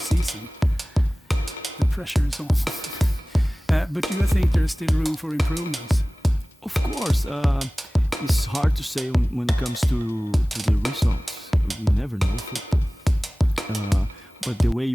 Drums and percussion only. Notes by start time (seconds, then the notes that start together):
0.06 closed hi-hat
0.11 kick, closed hi-hat
0.17 closed hi-hat
0.23 closed hi-hat
0.28 closed hi-hat
0.62 kick
0.79 closed hi-hat
0.96 kick
1.31 kick, cross-stick, closed hi-hat
1.48 closed hi-hat
1.65 closed hi-hat
1.82 kick
2.16 kick, closed hi-hat
2.33 closed hi-hat
2.50 kick
2.67 cross-stick, closed hi-hat
2.84 closed hi-hat
3.01 kick, closed hi-hat
3.35 kick
3.69 kick
4.03 cross-stick, closed hi-hat
4.12 closed hi-hat
4.20 kick
4.32 kick
4.43 kick
4.54 kick
4.88 kick, closed hi-hat
5.06 closed hi-hat
5.40 kick, cross-stick, closed hi-hat
5.57 closed hi-hat
5.74 closed hi-hat
5.91 kick
6.25 kick, closed hi-hat
6.76 kick, cross-stick, closed hi-hat
6.93 closed hi-hat
6.97 closed hi-hat
7.02 closed hi-hat
7.06 closed hi-hat
7.10 kick, closed hi-hat
7.44 kick
7.61 closed hi-hat
7.78 closed hi-hat
7.95 kick
8.12 cross-stick, closed hi-hat
8.29 kick, closed hi-hat
8.55 closed hi-hat
8.63 kick
8.98 closed hi-hat
9.15 kick
9.49 kick, cross-stick, closed hi-hat
9.66 closed hi-hat
9.83 kick, closed hi-hat
10.34 kick, closed hi-hat
10.51 closed hi-hat
10.55 closed hi-hat
10.60 closed hi-hat
10.64 closed hi-hat
10.68 kick
10.85 cross-stick, closed hi-hat
11.02 kick, closed hi-hat
11.28 closed hi-hat
11.53 kick
11.70 closed hi-hat
11.87 kick
12.21 kick, cross-stick, closed hi-hat
12.38 closed hi-hat
12.55 closed hi-hat
12.73 kick
13.07 kick, closed hi-hat
13.24 closed hi-hat
13.41 kick
13.58 cross-stick, closed hi-hat
13.75 closed hi-hat
13.92 kick, closed hi-hat
14.43 closed hi-hat
14.60 kick, closed hi-hat